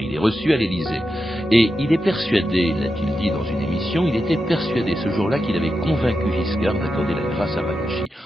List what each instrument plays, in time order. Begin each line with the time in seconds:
Already playing: synth drone G#1 D#2, ambient pad G#3 F#4 B4, synth texture C#5
0.25 ambient pad C#5
0.86 grand piano F#4
6.70 ambient pad D#5
6.80 grand piano C#3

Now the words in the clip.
Il est reçu à l'Élysée. Et il est persuadé, l'a-t-il dit dans une émission, il était persuadé ce jour-là qu'il avait convaincu Giscard d'accorder la grâce à Ranucci.